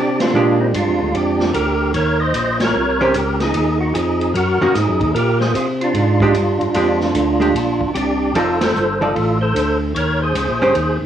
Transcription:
0.00 0.33 C3 medium
0.00 0.20 D4 medium
0.00 0.20 G4 loud
0.20 0.59 D4 medium
0.20 0.58 F4 medium
0.20 snare medium
0.20 ride medium
0.33 0.73 A#2 medium
0.33 1.46 G#3 medium
0.33 1.47 D4 medium
0.33 1.47 G4 medium
0.60 0.67 C4 medium
0.60 0.67 D#4 medium
0.74 0.87 G2 medium
0.74 1.12 D4 medium
0.74 1.16 F4 medium
0.74 kick soft
0.74 hi-hat pedal medium
0.74 ride medium
0.88 1.01 F2 medium
1.01 1.13 D2 medium
1.14 1.53 F2 medium
1.14 1.52 D4 medium
1.14 1.51 G4 loud
1.14 kick soft
1.14 ride medium
1.40 snare medium
1.54 1.93 D2 medium
1.54 1.92 G4 medium
1.54 1.91 A#4 loud
1.54 kick soft
1.54 hi-hat pedal medium
1.54 ride medium
1.94 2.33 D#2 medium
1.94 2.20 A#4 medium
1.94 2.18 C#5 loud
1.94 kick soft
1.94 ride medium
2.20 2.58 C5 medium
2.20 2.57 D#5 loud
2.34 2.73 A#1 medium
2.34 kick soft
2.34 hi-hat pedal medium
2.34 ride medium
2.60 3.12 A#4 medium
2.60 3.16 C#5 loud
2.60 snare medium
2.60 ride medium
2.74 3.13 C2 medium
3.01 3.13 D#3 medium
3.01 3.13 C#4 medium
3.01 3.13 G4 medium
3.01 3.13 C5 medium
3.14 3.53 C#2 medium
3.14 3.40 G4 medium
3.14 3.39 A#4 medium
3.14 kick soft
3.14 hi-hat pedal medium
3.14 ride medium
3.40 3.79 D#4 medium
3.40 3.78 G#4 loud
3.40 snare medium
3.40 ride soft
3.53 3.93 D#2 medium
3.53 kick soft
3.53 ride medium
3.80 3.94 D#4 medium
3.80 3.93 F#4 medium
3.94 4.33 F2 medium
3.94 4.32 D#4 medium
3.94 4.31 G#4 medium
3.94 kick soft
3.94 hi-hat pedal medium
3.94 ride medium
4.21 ride soft
4.34 4.58 F#2 medium
4.34 4.73 F#4 medium
4.34 4.75 A#4 loud
4.34 kick soft
4.34 ride medium
4.61 4.68 F#2 soft
4.61 4.73 D#3 medium
4.61 4.74 A#3 medium
4.61 4.74 C#4 medium
4.61 4.74 F#4 medium
4.74 4.87 G#2 medium
4.74 5.13 D#4 medium
4.74 5.11 G#4 loud
4.74 kick soft
4.74 snare soft
4.74 hi-hat pedal medium
4.74 ride medium
4.88 5.01 F#2 medium
5.01 5.14 D#2 medium
5.01 kick soft
5.01 ride soft
5.15 5.53 A#2 medium
5.15 5.40 G4 medium
5.15 5.39 A#4 loud
5.15 kick soft
5.15 ride medium
5.40 5.53 G#4 medium
5.40 5.53 C5 medium
5.40 snare medium
5.54 5.93 C3 medium
5.54 5.68 F4 medium
5.54 5.66 G#4 medium
5.54 kick soft
5.54 hi-hat pedal medium
5.54 ride medium
5.81 7.92 D4 medium
5.81 7.91 F4 medium
5.81 ride soft
5.94 6.33 G#2 loud
5.94 kick soft
5.94 ride medium
6.20 6.34 G#3 medium
6.20 6.34 D4 medium
6.20 6.34 G4 medium
6.20 kick medium
6.34 6.58 G2 medium
6.34 hi-hat pedal soft
6.34 ride medium
6.61 6.68 G2 soft
6.61 ride soft
6.74 7.13 F2 medium
6.74 6.98 G#3 medium
6.74 6.98 D4 medium
6.74 6.99 G4 medium
6.74 kick soft
6.74 ride medium
7.01 snare soft
7.14 7.53 D2 medium
7.14 kick soft
7.14 hi-hat pedal medium
7.14 ride medium
7.40 7.53 G#3 medium
7.40 7.53 D4 medium
7.40 7.53 G4 medium
7.40 ride soft
7.54 7.79 A#1 medium
7.54 kick soft
7.54 ride medium
7.80 7.87 A#1 soft
7.80 kick medium
7.94 8.33 C2 medium
7.94 8.33 D4 medium
7.94 8.35 G4 medium
7.94 kick soft
7.94 hi-hat pedal medium
7.94 ride medium
8.35 8.73 F1 medium
8.35 8.58 F3 medium
8.35 8.59 D#4 medium
8.35 8.60 F4 medium
8.35 8.61 A4 loud
8.35 8.59 A4 medium
8.35 8.59 D5 medium
8.35 kick soft
8.35 ride medium
8.61 8.99 A4 medium
8.61 9.02 C5 loud
8.61 snare medium
8.61 ride medium
8.75 9.13 G1 medium
8.75 hi-hat pedal medium
9.01 9.13 F3 medium
9.01 9.14 D#4 medium
9.01 9.39 F4 medium
9.01 9.38 A4 loud
9.01 9.14 A4 medium
9.01 9.14 D5 medium
9.01 ride soft
9.15 9.54 A1 medium
9.15 kick soft
9.15 ride medium
9.41 9.79 A4 medium
9.41 9.78 C5 medium
9.55 9.93 D2 medium
9.55 kick soft
9.55 hi-hat pedal medium
9.55 ride medium
9.95 10.33 D#2 medium
9.95 10.20 A#4 medium
9.95 10.21 C#5 medium
9.95 kick soft
9.95 ride medium
10.22 10.98 G#4 medium
10.22 10.97 C5 medium
10.35 10.47 C#2 medium
10.35 kick soft
10.35 hi-hat pedal medium
10.35 ride medium
10.49 10.61 A#1 medium
10.61 10.73 G1 medium
10.61 10.74 D#3 medium
10.61 10.74 C#4 medium
10.61 10.74 G4 medium
10.61 10.74 C5 medium
10.75 10.99 D#2 medium
10.75 kick soft
10.75 ride medium
11.01 11.06 D#2 soft

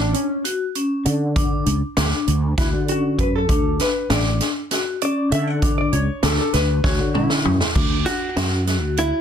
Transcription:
0.00 0.12 A1 medium
0.00 0.14 D4 medium
0.00 0.23 D4 medium
0.13 0.42 C#4 medium
0.13 closed hi-hat medium
0.44 0.64 F#4 medium
0.44 closed hi-hat medium
0.75 1.15 C#4 medium
0.75 closed hi-hat medium
1.05 1.63 D3 medium
1.05 closed hi-hat medium
1.36 1.76 D4 medium
1.36 kick loud
1.36 closed hi-hat medium
1.66 1.81 C#2 medium
1.66 closed hi-hat medium
1.97 2.11 D2 medium
1.97 2.37 D4 medium
1.97 snare loud
1.97 closed hi-hat medium
2.27 2.56 D2 medium
2.27 closed hi-hat medium
2.58 2.66 E4 medium
2.58 2.78 F#4 medium
2.58 kick loud
2.58 snare soft
2.58 closed hi-hat medium
2.73 3.16 D3 medium
2.88 3.29 C#4 medium
2.88 3.17 F#4 medium
2.88 closed hi-hat medium
3.18 3.49 F#2 medium
3.18 3.34 B4 medium
3.18 kick medium
3.18 closed hi-hat medium
3.35 3.77 A4 medium
3.49 3.78 D2 loud
3.49 3.90 D4 medium
3.49 kick medium
3.49 closed hi-hat medium
3.79 4.09 B4 medium
3.79 snare soft
3.79 closed hi-hat medium
4.10 4.39 A1 medium
4.10 4.50 D4 medium
4.10 4.39 D5 medium
4.10 snare medium
4.10 closed hi-hat medium
4.40 snare soft
4.40 closed hi-hat medium
4.71 4.91 F#4 medium
4.71 snare soft
4.71 closed hi-hat medium
5.01 5.42 C#4 medium
5.01 5.30 D5 medium
5.01 closed hi-hat medium
5.32 5.89 D3 medium
5.32 5.47 E5 loud
5.32 closed hi-hat medium
5.47 5.78 F#5 loud
5.62 6.02 D4 medium
5.62 kick loud
5.62 closed hi-hat medium
5.78 5.93 D5 medium
5.92 6.07 C#2 medium
5.92 6.24 C#5 medium
5.92 closed hi-hat medium
6.23 6.37 D2 medium
6.23 6.63 D4 medium
6.23 6.37 A4 medium
6.23 snare loud
6.23 closed hi-hat medium
6.38 6.52 A4 medium
6.53 6.82 D2 medium
6.53 6.85 B4 medium
6.53 snare soft
6.53 closed hi-hat medium
6.84 6.98 D2 medium
6.84 7.04 F#4 medium
6.84 7.12 C#5 medium
6.84 kick loud
6.84 snare medium
6.99 7.42 D3 medium
7.14 7.54 C#4 medium
7.14 7.71 E4 medium
7.14 mid tom medium
7.30 snare medium
7.45 7.60 F#2 medium
7.45 floor tom medium
7.60 snare medium
7.75 8.04 D2 medium
7.75 8.15 D4 medium
7.75 kick loud
7.75 crash medium
8.06 8.63 F#4 loud
8.06 snare soft
8.06 closed hi-hat medium
8.36 8.82 F#2 medium
8.36 8.56 C#4 medium
8.36 snare medium
8.36 closed hi-hat medium
8.67 9.07 F#4 medium
8.67 snare soft
8.67 closed hi-hat medium
8.82 9.11 D2 medium
8.97 9.20 E4 medium
8.97 closed hi-hat medium

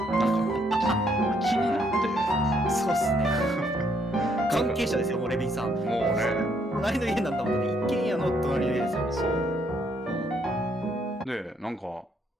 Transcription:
0.00 0.10 B5 loud
0.08 0.41 A1 medium
0.08 0.41 A2 medium
0.13 0.46 C6 medium
0.46 0.71 A3 medium
0.46 0.71 C4 medium
0.46 0.71 G4 medium
0.46 0.71 B5 medium
0.71 0.83 A5 loud
0.83 1.14 G#2 medium
0.83 1.14 C4 medium
0.83 1.07 A#5 loud
1.07 1.19 G#5 loud
1.18 1.42 F#3 medium
1.18 1.43 G#3 medium
1.18 1.43 A#3 soft
1.18 1.43 C4 medium
1.18 1.43 F4 medium
1.22 1.43 G5 medium
1.44 1.56 F#5 loud
1.55 1.86 G2 medium
1.55 1.86 G3 medium
1.55 1.79 F5 medium
1.80 1.92 G#5 loud
1.91 2.15 G3 medium
1.91 2.16 A#3 medium
1.91 2.16 F4 medium
1.91 2.14 C6 loud
2.16 2.28 A5 loud
2.28 2.59 D2 medium
2.28 2.51 A#5 loud
2.52 2.64 G#5 loud
2.64 2.89 G3 medium
2.64 2.89 A#3 medium
2.64 2.89 F4 medium
2.64 2.88 G5 medium
2.89 3.01 F5 loud
3.01 3.33 D2 medium
3.01 3.25 E5 medium
3.25 3.38 D5 loud
3.37 3.63 F3 medium
3.37 3.63 C4 medium
3.37 3.63 D4 medium
3.37 3.62 C#5 medium
3.62 4.10 D5 medium
3.74 4.08 A#1 medium
4.12 4.39 G#3 medium
4.12 4.39 A#3 medium
4.12 4.39 C4 medium
4.12 4.39 D4 medium
4.12 4.39 G5 medium
4.38 4.52 F5 loud
4.51 4.84 D#2 medium
4.51 4.89 G4 medium
4.51 4.89 C5 medium
4.51 4.82 D#5 medium
4.82 4.88 A#4 medium
4.89 5.14 F3 soft
4.89 5.14 G3 soft
4.89 5.15 C4 soft
4.89 5.15 D#4 medium
4.89 5.25 F4 medium
4.89 5.25 G4 soft
4.89 5.25 C5 medium
5.25 5.58 A#1 medium
5.25 5.96 F4 medium
5.25 5.96 G4 soft
5.25 5.65 C5 medium
5.62 5.88 F3 soft
5.62 5.88 G3 soft
5.62 5.88 C4 soft
5.62 5.88 D#4 medium
5.62 5.67 D#5 medium
5.87 6.01 F5 medium
5.99 6.31 A#1 medium
5.99 6.22 G#4 medium
5.99 6.22 C#5 medium
5.99 6.24 E5 medium
6.23 6.70 E4 medium
6.23 6.70 G#4 medium
6.23 7.05 C#5 medium
6.36 6.61 G#3 soft
6.36 6.61 A#3 soft
6.36 6.61 C#4 medium
6.72 7.03 D#2 medium
7.07 7.33 G3 soft
7.07 7.32 C#4 soft
7.07 7.33 D#4 medium
7.07 7.13 G5 medium
7.31 7.36 F5 medium
7.44 7.76 G#2 medium
7.44 7.82 F#4 medium
7.44 7.81 B4 medium
7.44 7.80 D#5 medium
7.81 8.07 F#3 medium
7.81 8.07 G#3 soft
7.81 8.07 A#3 soft
7.81 8.07 B3 medium
7.81 8.07 C#4 medium
7.81 8.20 D#4 medium
7.81 8.20 F#4 medium
7.81 8.19 B4 medium
8.19 8.51 D#2 medium
8.19 8.51 D#3 medium
8.19 8.90 D#4 medium
8.19 8.90 F#4 medium
8.19 8.58 B4 medium
8.56 8.81 F#3 soft
8.56 8.81 G#3 soft
8.56 8.81 A#3 soft
8.56 8.81 B3 soft
8.56 8.81 C#4 medium
8.56 8.80 D#5 medium
8.80 8.85 F5 medium
8.93 9.25 C#2 medium
8.93 9.65 G#4 medium
8.93 9.65 B4 medium
8.93 8.98 D#5 medium
9.17 9.30 D#4 medium
9.17 10.03 E4 medium
9.17 10.09 A#4 medium
9.30 9.56 E3 soft
9.30 9.55 B3 soft
9.30 9.56 C#4 soft
9.30 9.56 D#4 medium
9.68 10.01 C2 medium
10.06 10.32 E3 soft
10.06 10.32 A#3 soft
10.06 10.32 C4 soft
10.06 10.32 D4 soft
10.06 10.29 D5 medium
10.31 10.45 F#5 medium
10.44 10.77 B1 medium
10.44 11.17 D#5 medium
10.44 11.16 G#5 medium
10.82 11.08 G#3 soft
10.82 11.08 B3 soft
10.82 11.08 D#4 medium
11.20 11.25 F#1 medium
11.20 11.25 F#2 medium
11.20 11.25 G#5 medium

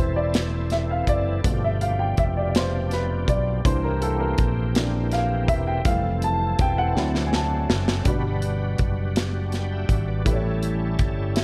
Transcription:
0.00 1.04 E1 medium
0.00 0.30 E3 soft
0.00 1.41 E3 medium
0.00 0.30 G3 soft
0.00 0.30 A3 soft
0.00 1.41 C4 medium
0.00 1.41 E4 medium
0.00 1.44 A4 medium
0.00 0.16 C5 medium
0.16 0.73 D5 medium
0.34 snare medium
0.34 closed hi-hat medium
0.70 0.89 E5 medium
0.70 snare soft
0.70 closed hi-hat soft
0.91 1.09 F5 medium
1.07 1.41 F#1 medium
1.07 1.65 D5 medium
1.07 kick medium
1.07 closed hi-hat medium
1.44 2.14 G1 medium
1.44 3.61 B2 medium
1.44 3.62 B2 medium
1.44 3.61 F3 medium
1.44 3.62 F3 soft
1.44 3.62 A3 soft
1.44 3.61 D4 medium
1.44 1.51 F#4 medium
1.44 kick medium
1.44 closed hi-hat medium
1.51 3.64 G4 medium
1.64 1.83 E5 medium
1.81 2.00 F5 medium
1.81 closed hi-hat soft
1.99 2.17 G5 medium
2.17 3.24 F1 medium
2.17 2.37 E5 medium
2.17 kick medium
2.17 closed hi-hat soft
2.37 2.48 D5 medium
2.49 2.56 D5 medium
2.55 2.93 C5 medium
2.55 snare loud
2.55 closed hi-hat medium
2.91 3.30 B4 medium
2.91 snare soft
2.91 closed hi-hat soft
3.28 3.62 B1 medium
3.28 3.67 D5 medium
3.28 kick medium
3.28 closed hi-hat soft
3.65 4.35 C2 medium
3.65 4.74 E3 soft
3.65 5.82 E3 medium
3.65 4.74 A#3 soft
3.65 5.82 A#3 medium
3.65 5.82 C4 medium
3.65 4.75 D4 medium
3.65 5.82 G4 medium
3.65 3.84 C5 medium
3.65 kick medium
3.65 closed hi-hat medium
3.84 4.03 A#4 medium
4.02 4.19 A4 medium
4.02 closed hi-hat soft
4.20 4.90 A#4 medium
4.38 5.45 A#1 medium
4.38 kick medium
4.38 closed hi-hat soft
4.75 5.09 E3 soft
4.75 5.09 A#3 soft
4.75 5.09 D4 medium
4.75 snare loud
4.75 closed hi-hat medium
5.12 5.50 F5 medium
5.12 snare soft
5.12 closed hi-hat soft
5.48 5.82 E1 medium
5.48 5.68 E5 medium
5.48 kick medium
5.48 closed hi-hat medium
5.67 5.86 G5 medium
5.85 6.55 F1 loud
5.85 6.95 E3 medium
5.85 6.92 E3 medium
5.85 6.91 G3 soft
5.85 6.92 A3 soft
5.85 6.94 C4 medium
5.85 6.94 A4 medium
5.85 6.24 F5 medium
5.85 kick loud
5.85 closed hi-hat medium
6.22 6.57 A5 medium
6.22 closed hi-hat soft
6.59 6.93 E1 medium
6.59 6.79 G5 loud
6.59 kick medium
6.59 closed hi-hat soft
6.78 7.27 F#5 medium
6.95 7.65 D2 medium
6.95 8.06 F#3 medium
6.95 7.45 F#3 medium
6.95 8.05 C4 medium
6.95 7.45 C4 soft
6.95 8.05 D4 medium
6.95 7.45 E4 medium
6.95 8.05 A4 medium
6.95 snare medium
7.15 snare medium
7.27 7.33 G#5 medium
7.33 7.68 A5 medium
7.33 snare medium
7.70 8.03 F#1 medium
7.70 snare medium
7.88 snare medium
8.05 8.75 G1 medium
8.05 9.12 B2 medium
8.05 10.22 G3 medium
8.05 10.22 D4 medium
8.05 10.22 F#4 medium
8.05 9.14 B4 medium
8.05 10.23 B4 medium
8.05 kick medium
8.05 closed hi-hat medium
8.42 closed hi-hat soft
8.78 9.85 F#1 medium
8.78 kick medium
8.78 closed hi-hat soft
9.16 snare medium
9.16 closed hi-hat medium
9.52 9.70 G5 soft
9.52 9.70 B5 medium
9.52 snare soft
9.52 closed hi-hat soft
9.71 9.88 E5 medium
9.71 9.88 G5 medium
9.89 10.23 G#1 medium
9.89 10.07 E5 medium
9.89 kick medium
9.89 closed hi-hat soft
10.07 10.43 B4 soft
10.07 10.42 D5 medium
10.25 10.95 A1 medium
10.25 11.32 A2 medium
10.25 11.43 G3 medium
10.25 11.43 A3 medium
10.25 11.43 C#4 medium
10.25 11.43 E4 medium
10.25 11.43 G4 medium
10.25 11.43 A4 medium
10.25 10.33 B4 medium
10.25 kick medium
10.25 closed hi-hat medium
10.34 11.38 C#5 medium
10.63 closed hi-hat soft
10.99 11.43 G1 medium
10.99 kick medium
10.99 closed hi-hat soft
11.36 11.43 B4 soft
11.36 11.43 E5 medium
11.36 snare medium
11.36 closed hi-hat medium

